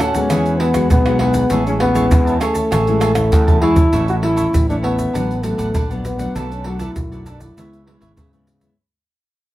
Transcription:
Already playing: A2 A3 D4 F#4
0.00 C#4 D4 A4 D5 F#5, pandeiro, tamborim, shaker
0.14 G#3 B3 F#4 A4 D5 F#5, pandeiro, shaker, surdo
0.30 E2 E3 E4 G#4 B4 F#5, pandeiro, tamborim, shaker, surdo
0.46 pandeiro, shaker
0.60 B3 E4 G#4 B4 F#5, pandeiro
0.74 G#3 B3 F#4 G#4 B4 F#5, pandeiro, tamborim, shaker, surdo
0.90 B1 B2 B3, pandeiro, shaker, surdo
1.06 G#3 B3 F#4 G#4 B4 F#5, pandeiro, tamborim, shaker
1.19 B3 E4 G#4 B4 F#5, pandeiro, tamborim
1.34 G#4 B4 F#5, pandeiro, shaker, surdo
1.50 A1 A2 G#3 C#4 E4 G#4 C#5 E5 A5, pandeiro, shaker, surdo
1.66 G#3 C#4 E4, pandeiro, shaker
1.80 B3 G#4 C#5 E5 A5, pandeiro, tamborim, surdo
1.94 G#3 C#4 E4 G#4 C#5 E5 A5, pandeiro, shaker, surdo
2.11 E2 E3, pandeiro, shaker, surdo
2.26 C#5 E5 A5, pandeiro, shaker
2.40 A3 C#4 E4 G#4 C#5 E5 A5, pandeiro, tamborim, shaker
2.54 C#5 E5 A5, pandeiro, shaker, surdo
2.71 A1 A2 G#4 C#5 E5 A5, pandeiro, tamborim, shaker, surdo
2.87 G#3 C#4 E4, pandeiro, shaker
3.00 G#4 C#5 E5 A5, pandeiro, tamborim, shaker
3.15 C#4 E4 C#5 E5 A5, pandeiro, tamborim, shaker, surdo
3.32 E2 E3, pandeiro, shaker, surdo
3.47 C#5 E5 A5, pandeiro, shaker, surdo
3.61 G#3 C#4 E4 G#4 C#5 E5 A5, pandeiro
3.76 C#5 E5 A5, pandeiro, shaker, surdo
3.92 A1 A2 A3 C#4 E4 A4 C#5 E5, pandeiro, shaker, surdo
4.08 F#4, pandeiro, shaker
4.22 A3 C#4 E4 A4 C#5 E5, pandeiro
4.36 E4 A4 C#5 E5, pandeiro, shaker, surdo
4.53 A1 E3, pandeiro, shaker, surdo
4.68 A3 C#4 D4 E4 A4 C#5 E5, pandeiro, shaker
4.82 B3 E4 A4 C#5 E5, pandeiro
4.97 A4 C#5 E5, pandeiro, shaker, surdo
5.13 A1 A2 F#3 B3 D4 B4 D5 F#5, pandeiro, shaker, surdo
5.31 pandeiro, shaker
5.43 F#3 A3 B3 D4 B4 D5 F#5, pandeiro, shaker
5.58 A1 D4 B4 D5 F#5, pandeiro, shaker, surdo
5.74 A#1 A2 D4 B4 D5 F#5, pandeiro, shaker, surdo
5.90 F#3 B3 D4 B4 D5 F#5, pandeiro, shaker
6.05 B3, pandeiro, shaker
6.18 F#3 A3 D4 B4 D5 F#5, pandeiro, shaker, surdo
6.35 B1 B2 D4 A4 B4 D5, pandeiro, shaker, surdo
6.52 C#4, pandeiro, shaker
6.64 F#3 A3 D4 F#4 A4 B4 D5, pandeiro
6.79 D4 E4 A4 B4 D5, pandeiro, shaker, surdo
6.96 B1 F#2, pandeiro, shaker, surdo
7.11 F#3 A3 D4 A4 B4 D5, pandeiro, shaker
7.26 D4 A4 B4 D5, pandeiro, shaker
7.39 E4 A4 B4 D5, pandeiro, shaker, surdo
7.56 C#2 C#3 G#3 B3 E4 B4 C#5 E5, pandeiro, shaker, surdo
7.73 pandeiro, shaker
7.86 G#3 B3 E4 B4 C#5 E5, pandeiro
8.00 G#1 E4 B4 C#5 E5, pandeiro, shaker, surdo
8.16 G#2 C#3 E4 B4 C#5 E5, pandeiro, shaker, surdo
8.32 G#3 B3 E4 B4 C#5 E5, pandeiro, shaker
8.47 pandeiro, shaker
8.60 G#3 B3 E4 B4 C#5 E5, pandeiro, shaker, surdo

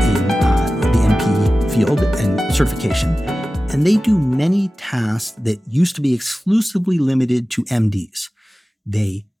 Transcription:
Already playing: B2 B3 D4 A4 B4 C#5 E5 F#5, downlifter
0.04 high conga, shaker
0.15 cross-stick, high conga, low conga, shaker
0.29 G5, shaker
0.39 E3 B3 D4 E4 G4 A4 E5 G5, kick, shaker
0.57 shaker
0.67 high conga, shaker
0.81 E3 B3 D4 G4 A4 B4, kick, cross-stick, shaker
0.94 kick, shaker
1.07 E3 B3 D4 G4 A4 G5, high conga, shaker
1.20 cross-stick, low conga, shaker
1.35 shaker
1.46 kick, low conga, shaker
1.61 high conga, shaker
1.72 high conga, shaker
1.87 cross-stick, shaker
1.97 D5, kick, low conga, shaker
2.13 cross-stick, high conga, shaker
2.24 high conga, low conga, shaker
2.38 F#5, shaker
2.48 D3 B3 C#4 A4 C#5 F#5, kick, shaker
2.66 shaker
2.76 high conga, shaker
2.90 E5, kick, shaker
3.02 kick, shaker
3.17 high conga, shaker
3.26 D3 B3 C#4 A4 B4 F#5, cross-stick, low conga, shaker
3.37 C#5
3.44 cross-stick, shaker
3.54 kick, low conga, shaker
3.70 cross-stick, high conga, shaker
3.81 high conga, shaker
3.94 D3 B3 C#4 A4 A5, shaker
4.07 kick, low conga, shaker
4.22 high conga, shaker
4.31 F#3 A3 C#4 E4 F#4 A4 F#5, cross-stick, high conga, low conga, shaker
4.48 shaker
4.59 shaker
4.74 shaker
4.85 high conga, shaker
4.98 F#3 C#4 E4 A4 F#5, cross-stick, shaker
5.11 shaker
5.24 F#3 C#4 E4 A4 E5, high conga, shaker
5.37 cross-stick, low conga, shaker
5.52 shaker
6.13 C3 C4 D#4 A#4 D5

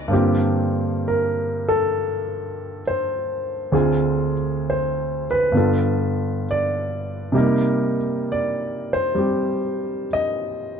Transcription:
Already playing: D2 D3 C4 D#4 F#4 C5 F#5
0.08 G2 D3 A#3 C4
0.13 F4 G4
1.08 A#4
1.69 A4
2.87 C5
3.72 D2 D3 C4 F4 G#4
4.70 C5
5.31 B4
5.52 G2 D3 B3 F4
5.57 A4
6.51 D5
7.32 C3 G3 A#3
7.36 D#4 A#4
8.32 D5
8.93 C5
9.15 G3 C4 G4
10.13 D#5

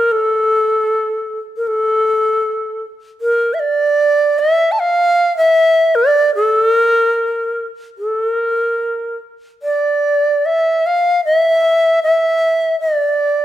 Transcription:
Already playing: A#4
0.12 A4
1.57 A#4
1.67 A4
3.21 A#4
3.54 E5
3.59 D5
4.39 E5
4.72 A5
4.79 F5
5.37 E5
5.95 D5
6.35 A4
6.66 A#4
7.98 A4
8.26 A#4
9.62 D5
10.45 E5
10.86 F5
11.25 E5
12.03 E5
12.81 D5

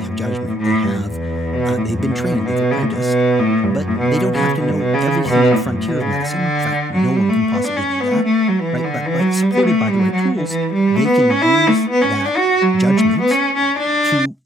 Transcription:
0.00 F#2
0.09 A2
0.23 B2
0.47 A2
0.58 A2
0.83 G2
0.95 F#2
1.06 E2
1.53 B2
1.77 A2
1.85 E2 F#2
1.98 A2
2.11 B2
2.34 A2
2.46 B2
2.71 C#3
2.83 A2
2.93 B2
3.39 A2
3.63 G2
3.76 F#2
3.87 A2
3.99 B2
4.34 C#3
4.59 B2
4.69 G2
4.80 B2
4.94 C#3
5.28 B2
5.54 A2
5.65 F#2
5.75 A2
5.89 B2
6.01 C#3
6.23 D3
6.94 F#3
7.16 G3
7.30 A3
7.53 B3
7.64 D4
7.76 C#4
8.00 B3
8.12 A3
8.25 A3
8.48 F#3
8.60 E3
8.84 D3
9.06 E3
9.19 F#3
9.42 G3
9.53 B3
9.66 A3
9.88 G3
9.99 F#3
10.12 F#3
10.36 E3
10.48 E3
10.73 G3
10.96 A3
11.07 B3
11.30 C#4
11.42 E4
11.67 A3
11.89 B3
12.02 C#4
12.25 D4
12.36 F#4
12.62 F#3
12.85 G3
12.98 A3
13.20 B3
13.31 C#4
13.56 C#4
13.78 D4

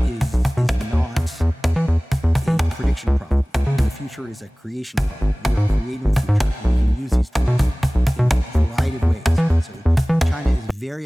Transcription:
0.21 cajon bass
0.33 B1
0.45 cajon bass
0.57 B2
0.69 B1, cajon slap
0.81 cajon slap
0.92 D#2, cajon slap
1.16 E2, cajon bass
1.40 E2, cajon slap
1.64 E2, cajon slap
1.76 E3
1.88 E2, cajon slap
2.12 cajon bass
2.24 E2
2.35 cajon bass
2.47 E3
2.59 E2, cajon slap
2.71 cajon slap
2.83 B1, cajon slap
3.07 C#2, cajon slap
3.31 C#2, cajon slap
3.54 C#2, cajon slap
3.66 C#3
3.78 C#2, cajon bass
4.97 G#1, cajon bass
5.21 G#1, cajon slap
5.45 G#1, cajon slap
5.57 G#2
5.69 G#1, cajon slap
5.93 cajon slap
6.05 G#1
6.16 cajon bass
6.28 G#2
6.40 G#1, cajon slap
6.64 B1, cajon slap
6.88 cajon slap
7.12 B1, cajon slap
7.35 B1, cajon slap
7.47 B2
7.59 B1, cajon bass
7.83 cajon bass
7.95 B1
8.07 cajon bass
8.19 B2
8.31 B1, cajon slap
8.54 D#2, cajon slap
8.78 E2, cajon bass
9.02 E2, cajon slap
9.26 E2, cajon slap
9.38 E3
9.50 E2, cajon slap
9.74 cajon slap
9.85 E2
9.97 cajon bass
10.09 E3
10.21 E2, cajon slap
10.45 B1, cajon slap

